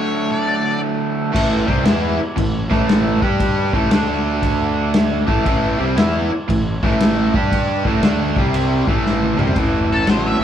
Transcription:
Already playing: overdriven electric guitar D3 F#3 A3 D4, lead electric guitar C#5
0.32 lead electric guitar D5
1.33 fingered electric bass A1, overdriven electric guitar A2 E3 A3, kick, crash
1.67 fingered electric bass C2, overdriven electric guitar C3 G3 C4, kick
1.84 fingered electric bass E2, overdriven electric guitar E3 B3 E4, snare, crash
2.19 muted fingered electric bass stroke, muted overdriven electric guitar stroke
2.36 fingered electric bass A1, overdriven electric guitar A2 E3, kick, crash
2.70 fingered electric bass A1, overdriven electric guitar A2 E3 A3, kick, snare
2.89 snare, crash
3.22 fingered electric bass G2, overdriven electric guitar G3 D4 G4, kick
3.40 kick, crash
3.73 fingered electric bass A1, overdriven electric guitar A2 E3 A3, kick
3.91 fingered electric bass D2, overdriven electric guitar D3 A3 D4, snare, crash
4.43 kick, crash
4.94 snare, crash
5.27 fingered electric bass A1, overdriven electric guitar A2 E3 A3, kick
5.45 fingered electric bass A1, overdriven electric guitar A2 E3 A3, kick, crash
5.78 fingered electric bass C2, overdriven electric guitar C3 G3 C4
5.96 fingered electric bass E2, overdriven electric guitar E3 B3 E4, snare, crash
6.31 muted fingered electric bass stroke, muted overdriven electric guitar stroke
6.49 fingered electric bass A1, overdriven electric guitar A2 E3, kick, crash
6.83 fingered electric bass A1, overdriven electric guitar A2 E3 A3, kick, snare
7.00 snare, crash
7.34 fingered electric bass G2, overdriven electric guitar G3 D4 G4, kick
7.52 kick, crash
7.85 fingered electric bass A1, overdriven electric guitar A2 E3 A3, kick
8.02 fingered electric bass D2, overdriven electric guitar D3 A3 D4, snare, crash
8.36 fingered electric bass C2, overdriven electric guitar C3 G3 C4, kick
8.54 crash
8.87 fingered electric bass A1, overdriven electric guitar A2 E3 A3, kick
9.06 snare
9.22 high tom
9.38 fingered electric bass C2, overdriven electric guitar C3 G3 C4, mid tom
9.47 floor tom
9.56 fingered electric bass A1, overdriven electric guitar A2 E3, kick, crash
9.89 fingered electric bass A1, lead electric guitar A4
10.06 fingered electric bass A1, overdriven electric guitar A2 F#3, lead electric guitar C5, snare, crash
10.27 lead electric guitar E5
10.39 fingered electric bass A1, overdriven electric guitar A2

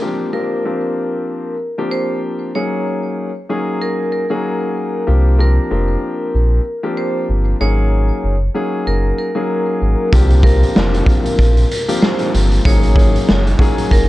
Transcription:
0.02 grand piano F3 A#3 C4 D4 G4
0.33 grand piano F3 A#3 C4 D4 G4, vibraphone A#4
0.65 grand piano F3 A#3 C4 D4 G4
1.78 grand piano F3 A#3 C4 D4 G4
1.91 vibraphone C5
2.55 grand piano F#3 A#3 C#4 D#4 G#4, vibraphone C#5
3.49 grand piano F#3 A#3 C#4 D#4 G#4
3.81 vibraphone A#4
4.12 vibraphone A#4
4.30 grand piano F#3 A#3 C#4 D#4 G#4
5.07 sub bass C2, grand piano F3 A#3 C4 D4 G4
5.38 grand piano F3 A#3 C4 D4 G4, vibraphone A#4
5.71 sub bass F1, grand piano F3 A#3 C4 D4 G4
6.34 sub bass A#1
6.83 grand piano F3 A#3 C4 D4 G4
6.97 vibraphone C5
7.29 sub bass G1
7.60 sub bass G#1, grand piano F#3 A#3 C#4 D#4 G#4, vibraphone C#5
8.24 sub bass F#1
8.55 grand piano F#3 A#3 C#4 D#4 G#4
8.87 sub bass F#1, vibraphone A#4
9.18 vibraphone A#4
9.35 grand piano F#3 A#3 C#4 D#4 G#4
9.82 sub bass G#1
10.12 sub bass C2, grand piano F3 A#3 C4 D4 G4, kick, closed hi-hat
10.30 closed hi-hat
10.43 grand piano F3 A#3 C4 D4 G4, vibraphone A#4, kick, closed hi-hat
10.63 closed hi-hat
10.76 sub bass F1, grand piano F3 A#3 C4 D4 G4, snare
10.94 closed hi-hat
11.06 kick, closed hi-hat
11.26 closed hi-hat
11.39 sub bass A#1, kick, closed hi-hat
11.57 closed hi-hat
11.71 closed hi-hat
11.88 grand piano F3 A#3 C4 D4 G4, closed hi-hat
12.02 vibraphone C5, snare
12.19 closed hi-hat
12.34 sub bass G1, closed hi-hat
12.51 closed hi-hat
12.65 sub bass G#1, grand piano F#3 A#3 C#4 D#4 G#4, vibraphone C#5, kick, closed hi-hat
12.83 closed hi-hat
12.96 kick, closed hi-hat
13.16 closed hi-hat
13.29 sub bass F#1, snare
13.47 closed hi-hat
13.59 grand piano F#3 A#3 C#4 D#4 G#4, kick, closed hi-hat
13.78 closed hi-hat
13.91 sub bass F#1, vibraphone A#4, kick, closed hi-hat

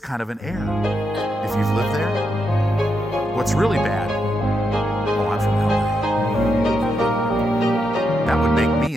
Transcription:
0.40 harp G#2 G#3
0.44 harp D#4 C5
0.51 double bass section G#1, cello section G#2, violin section G#4
0.67 bassoon F3
0.83 bassoon D#3, viola section G#4 C5, violin section D#5 G#5
1.17 bassoon C4, viola section G#4 C5, violin section D#5 G#5
1.49 double bass section G#1, cello section G#2, bassoon A#3, violin section D#5
1.80 viola section G#4 C5, violin section D#5 G#5
1.99 bassoon G#3
2.15 bassoon G3, viola section G#4 C5, violin section C5 D#5 G#5
2.29 harp G#2
2.34 harp G#3
2.38 harp C#4
2.43 harp C#5
2.47 double bass section G#1, cello section G#2, bassoon F3, violin section C#5
2.78 bassoon G#3, violin section F4 C#5 G#5, viola section G#4 C#5
3.12 bassoon F3, viola section G#4 C#5, violin section C#5 G#5
3.43 double bass section G#1, cello section G#2, violin section G#4
3.75 viola section G#4 C#5, violin section C#5 G#5
4.09 bassoon G#3, viola section G#4 C#5, violin section C#5 G#5
4.23 harp G#2
4.27 harp G#3
4.32 harp D#4
4.36 harp C5
4.40 double bass section G#1, cello section G#2, bassoon C4, violin section C5
4.72 bassoon A#3, viola section G#4 C5, violin section G#4 D#5 G#5
5.06 bassoon G#3, viola section G#4 C5, violin section C5 D#5 G#5
5.37 double bass section G#1, cello section G#2, bassoon C4, violin section G#4
5.69 bassoon C4, viola section G#4 C5, violin section C5 D#5 G#5
6.02 bassoon D#4, viola section G#4 C5, violin section D#5 G#5
6.16 harp A#2
6.20 harp G3
6.25 harp D#4
6.30 harp A#4
6.34 double bass section A#1, cello section A#2, bassoon C#4, violin section A#4
6.65 viola section G4 A#4, violin section D#5 A#5
6.82 bassoon C4
6.99 bassoon A#3, viola section G4 A#4, violin section D#5 A#5
7.30 double bass section A#1, cello section A#2, bassoon G3, violin section A#4
7.61 violin section G4 D#5 A#5, viola section G4 A#4
7.78 bassoon A#3
7.94 bassoon C#4, violin section F4 D#5 A#5, viola section G4 A#4
8.08 harp D#3
8.12 harp G3
8.17 harp G4
8.21 double bass section D#2, harp A#4
8.26 cello section D#2, bassoon A#3, violin section G4
8.56 viola section G4 A#4, violin section A#4 D#5 A#5
8.73 bassoon D4

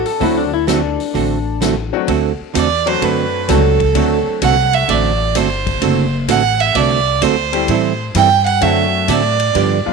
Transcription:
Already playing: fiddle A4, electric slide guitar A4 D5
0.06 pedal steel guitar A4, open hi-hat
0.20 upright bass D2, hollow-body jazz guitar D3 A3 C4 F#4 A4, upright piano F#3 A3 C4 D4 F#4, pedal steel guitar E4, kick, open hi-hat
0.37 pedal steel guitar D4
0.54 pedal steel guitar E4
0.67 hollow-body jazz guitar D3 A3 C4 F#4 A4, pedal steel guitar D4, snare, closed hi-hat
1.00 open hi-hat
1.14 upright bass A1, hollow-body jazz guitar D3 A3 C4 F#4 A4, kick, open hi-hat
1.61 hollow-body jazz guitar D3 A3 C4 F#4 A4, snare, closed hi-hat
1.93 upright piano F#3 A3 C4 D4 F#4
2.07 upright bass D2, hollow-body jazz guitar D3 A3 C4 F#4 A4, kick, ride
2.40 muted upright bass stroke
2.54 upright bass E2, hollow-body jazz guitar D3 A3 C4 F#4 A4, fiddle D5, kick, hi-hat pedal, ride
2.86 upright piano F#3 A3 C4 D4 F#4, fiddle C5, ride
3.01 upright bass F#2, hollow-body jazz guitar D3 A3 C4 F#4 A4, fiddle B4, kick, ride
3.48 upright bass C#2, hollow-body jazz guitar D3 A3 C4 F#4 A4, upright piano F#3 A3 C4 D4 F#4, fiddle A4, kick, snare, hi-hat pedal, ride
3.80 kick, ride
3.95 upright bass D2, hollow-body jazz guitar D3 A3 C4 F#4 A4, upright piano F#3 A3 C4 D4 F#4, kick, ride
4.27 muted upright bass stroke
4.42 upright bass C2, hollow-body jazz guitar D3 A3 C4 F#4 A4, fiddle F#5, kick, hi-hat pedal, ride
4.73 fiddle E5, ride
4.88 upright bass A1, hollow-body jazz guitar D3 A3 C4 F#4 A4, fiddle D5, kick, ride
5.35 upright bass G1, hollow-body jazz guitar D3 A3 C4 F#4 A4, fiddle C5, kick, hi-hat pedal, ride
5.67 kick, ride
5.82 upright bass F#1, hollow-body jazz guitar D3 A3 C4 F#4 A4, kick, ride
6.28 upright bass A1, hollow-body jazz guitar D3 A3 C4 F#4 A4, fiddle F#5, kick, hi-hat pedal, ride
6.60 fiddle E5, ride
6.75 upright bass C2, hollow-body jazz guitar D3 A3 C4 F#4 A4, fiddle D5, kick, ride
7.21 upright bass D2, hollow-body jazz guitar D3 A3 C4 F#4 A4, fiddle C5, kick, hi-hat pedal, ride
7.53 upright piano G3 A3 C4 E4 G4, ride
7.68 upright bass A2, hollow-body jazz guitar E3 G3 C4 E4 A4, kick, ride
8.15 upright bass G2, hollow-body jazz guitar E3 G3 C4 E4 A4, fiddle G5, kick, hi-hat pedal, ride
8.46 fiddle F#5, ride
8.61 upright bass F#2, hollow-body jazz guitar D3 A3 C4 F#4 A4, upright piano F#3 A3 C4 D4 F#4, fiddle E5, kick, ride
9.08 upright bass A2, hollow-body jazz guitar D3 A3 C4 F#4 A4, fiddle D5, kick, hi-hat pedal, ride
9.40 ride
9.55 upright bass G2, hollow-body jazz guitar D3 F3 B3 D4 G4, kick, ride
9.86 upright piano F3 G3 B3 D4 F4, muted upright bass stroke

